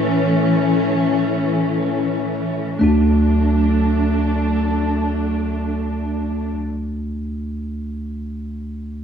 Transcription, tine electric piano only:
0, 0, Header, 1, 2, 480
1, 0, Start_track
1, 0, Key_signature, 2, "major"
1, 0, Tempo, 500000
1, 8674, End_track
2, 0, Start_track
2, 0, Title_t, "Tine electric piano"
2, 0, Program_c, 0, 4
2, 0, Control_c, 0, 64, 127
2, 0, Note_on_c, 0, 45, 38
2, 0, Note_on_c, 0, 52, 35
2, 0, Note_on_c, 0, 61, 44
2, 0, Note_on_c, 0, 73, 65
2, 1357, Note_off_c, 0, 73, 0
2, 2653, Note_off_c, 0, 45, 0
2, 2654, Note_off_c, 0, 52, 0
2, 2657, Note_off_c, 0, 61, 0
2, 2680, Note_on_c, 0, 57, 44
2, 2699, Note_on_c, 0, 62, 44
2, 2701, Note_on_c, 0, 38, 44
2, 2713, Control_c, 0, 64, 0
2, 2722, Note_on_c, 0, 66, 46
2, 2900, Control_c, 0, 64, 127
2, 6236, Note_off_c, 0, 57, 0
2, 6254, Note_off_c, 0, 62, 0
2, 6257, Note_off_c, 0, 38, 0
2, 6278, Note_off_c, 0, 66, 0
2, 8674, End_track
0, 0, End_of_file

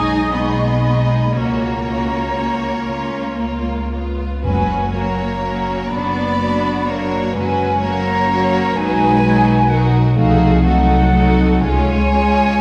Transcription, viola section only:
0, 0, Header, 1, 2, 480
1, 0, Start_track
1, 0, Key_signature, 6, "major"
1, 0, Tempo, 1001669
1, 636, Tempo, 1036269
1, 637, Time_signature, 6, 3, 24, 8
1, 2076, Tempo, 991736
1, 2556, Tempo, 955414
1, 3996, Tempo, 931677
1, 4956, Tempo, 988468
1, 6143, End_track
2, 0, Start_track
2, 0, Title_t, "Viola section"
2, 0, Program_c, 0, 48
2, 0, Note_on_c, 0, 56, 54
2, 0, Note_on_c, 0, 63, 53
2, 150, Note_off_c, 0, 63, 0
2, 152, Note_off_c, 0, 56, 0
2, 159, Note_on_c, 0, 56, 46
2, 161, Note_on_c, 0, 63, 43
2, 390, Note_off_c, 0, 56, 0
2, 390, Note_off_c, 0, 63, 0
2, 401, Note_on_c, 0, 63, 48
2, 403, Note_on_c, 0, 56, 45
2, 636, Note_off_c, 0, 63, 0
2, 638, Note_off_c, 0, 56, 0
2, 642, Note_on_c, 0, 58, 49
2, 644, Note_on_c, 0, 61, 50
2, 877, Note_off_c, 0, 58, 0
2, 878, Note_off_c, 0, 61, 0
2, 883, Note_on_c, 0, 61, 44
2, 885, Note_on_c, 0, 58, 44
2, 1115, Note_off_c, 0, 61, 0
2, 1116, Note_off_c, 0, 58, 0
2, 1123, Note_on_c, 0, 61, 41
2, 1124, Note_on_c, 0, 58, 44
2, 1348, Note_off_c, 0, 61, 0
2, 1352, Note_off_c, 0, 58, 0
2, 1354, Note_on_c, 0, 61, 58
2, 1577, Note_off_c, 0, 61, 0
2, 1597, Note_on_c, 0, 58, 50
2, 1840, Note_off_c, 0, 58, 0
2, 1846, Note_on_c, 0, 59, 40
2, 2073, Note_on_c, 0, 54, 48
2, 2076, Note_on_c, 0, 61, 44
2, 2081, Note_off_c, 0, 59, 0
2, 2309, Note_off_c, 0, 54, 0
2, 2310, Note_off_c, 0, 61, 0
2, 2315, Note_on_c, 0, 54, 40
2, 2316, Note_on_c, 0, 61, 42
2, 2550, Note_off_c, 0, 54, 0
2, 2550, Note_off_c, 0, 61, 0
2, 2562, Note_on_c, 0, 54, 45
2, 2562, Note_on_c, 0, 61, 44
2, 2796, Note_off_c, 0, 54, 0
2, 2798, Note_off_c, 0, 61, 0
2, 2802, Note_on_c, 0, 54, 48
2, 2804, Note_on_c, 0, 62, 46
2, 3035, Note_off_c, 0, 62, 0
2, 3037, Note_off_c, 0, 54, 0
2, 3041, Note_on_c, 0, 62, 42
2, 3042, Note_on_c, 0, 54, 43
2, 3269, Note_off_c, 0, 62, 0
2, 3270, Note_off_c, 0, 54, 0
2, 3275, Note_on_c, 0, 62, 47
2, 3276, Note_on_c, 0, 54, 46
2, 3511, Note_off_c, 0, 54, 0
2, 3511, Note_off_c, 0, 62, 0
2, 3522, Note_on_c, 0, 54, 49
2, 3522, Note_on_c, 0, 61, 48
2, 3755, Note_off_c, 0, 54, 0
2, 3755, Note_off_c, 0, 61, 0
2, 3761, Note_on_c, 0, 54, 50
2, 3762, Note_on_c, 0, 61, 45
2, 3993, Note_off_c, 0, 54, 0
2, 3993, Note_off_c, 0, 61, 0
2, 3998, Note_on_c, 0, 61, 52
2, 4000, Note_on_c, 0, 54, 54
2, 4224, Note_off_c, 0, 54, 0
2, 4230, Note_on_c, 0, 54, 51
2, 4233, Note_off_c, 0, 61, 0
2, 4233, Note_on_c, 0, 63, 60
2, 4467, Note_off_c, 0, 54, 0
2, 4468, Note_off_c, 0, 63, 0
2, 4480, Note_on_c, 0, 54, 58
2, 4481, Note_on_c, 0, 63, 54
2, 4711, Note_off_c, 0, 54, 0
2, 4712, Note_off_c, 0, 63, 0
2, 4719, Note_on_c, 0, 54, 51
2, 4722, Note_on_c, 0, 63, 55
2, 4953, Note_off_c, 0, 54, 0
2, 4955, Note_off_c, 0, 63, 0
2, 4959, Note_on_c, 0, 57, 60
2, 4960, Note_on_c, 0, 63, 53
2, 5185, Note_off_c, 0, 57, 0
2, 5185, Note_off_c, 0, 63, 0
2, 5191, Note_on_c, 0, 63, 53
2, 5195, Note_on_c, 0, 57, 54
2, 5420, Note_off_c, 0, 63, 0
2, 5421, Note_off_c, 0, 57, 0
2, 5425, Note_on_c, 0, 63, 52
2, 5427, Note_on_c, 0, 57, 54
2, 5658, Note_off_c, 0, 63, 0
2, 5659, Note_off_c, 0, 57, 0
2, 5665, Note_on_c, 0, 61, 51
2, 5667, Note_on_c, 0, 56, 52
2, 5901, Note_off_c, 0, 61, 0
2, 5903, Note_off_c, 0, 56, 0
2, 5911, Note_on_c, 0, 61, 51
2, 5912, Note_on_c, 0, 56, 47
2, 6143, Note_off_c, 0, 56, 0
2, 6143, Note_off_c, 0, 61, 0
2, 6143, End_track
0, 0, End_of_file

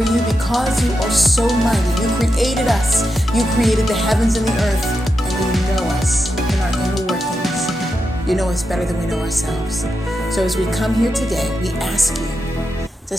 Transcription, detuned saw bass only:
0, 0, Header, 1, 2, 480
1, 0, Start_track
1, 0, Key_signature, 3, "major"
1, 0, Tempo, 476190
1, 306, Time_signature, 4, 2, 24, 8
1, 12985, End_track
2, 0, Start_track
2, 0, Title_t, "Detuned saw bass"
2, 0, Program_c, 0, 39
2, 66, Note_on_c, 0, 40, 99
2, 282, Note_off_c, 0, 40, 0
2, 306, Note_on_c, 0, 33, 100
2, 642, Note_off_c, 0, 33, 0
2, 666, Note_on_c, 0, 33, 94
2, 1002, Note_off_c, 0, 33, 0
2, 1026, Note_on_c, 0, 33, 101
2, 1362, Note_off_c, 0, 33, 0
2, 1386, Note_on_c, 0, 33, 101
2, 1722, Note_off_c, 0, 33, 0
2, 1746, Note_on_c, 0, 33, 95
2, 1962, Note_off_c, 0, 33, 0
2, 1986, Note_on_c, 0, 33, 98
2, 2202, Note_off_c, 0, 33, 0
2, 2226, Note_on_c, 0, 33, 99
2, 2562, Note_off_c, 0, 33, 0
2, 2586, Note_on_c, 0, 33, 98
2, 2922, Note_off_c, 0, 33, 0
2, 2946, Note_on_c, 0, 33, 95
2, 3282, Note_off_c, 0, 33, 0
2, 3306, Note_on_c, 0, 33, 96
2, 3642, Note_off_c, 0, 33, 0
2, 3666, Note_on_c, 0, 45, 98
2, 3882, Note_off_c, 0, 45, 0
2, 3906, Note_on_c, 0, 33, 98
2, 4122, Note_off_c, 0, 33, 0
2, 4146, Note_on_c, 0, 35, 100
2, 4482, Note_off_c, 0, 35, 0
2, 4506, Note_on_c, 0, 35, 96
2, 4842, Note_off_c, 0, 35, 0
2, 4867, Note_on_c, 0, 35, 98
2, 5202, Note_off_c, 0, 35, 0
2, 5226, Note_on_c, 0, 35, 99
2, 5562, Note_off_c, 0, 35, 0
2, 5586, Note_on_c, 0, 35, 102
2, 5802, Note_off_c, 0, 35, 0
2, 5826, Note_on_c, 0, 35, 99
2, 6042, Note_off_c, 0, 35, 0
2, 6066, Note_on_c, 0, 35, 100
2, 6402, Note_off_c, 0, 35, 0
2, 6426, Note_on_c, 0, 35, 95
2, 6762, Note_off_c, 0, 35, 0
2, 6786, Note_on_c, 0, 35, 99
2, 7026, Note_off_c, 0, 35, 0
2, 7986, Note_on_c, 0, 33, 83
2, 11802, Note_off_c, 0, 33, 0
2, 11826, Note_on_c, 0, 28, 84
2, 12985, Note_off_c, 0, 28, 0
2, 12985, End_track
0, 0, End_of_file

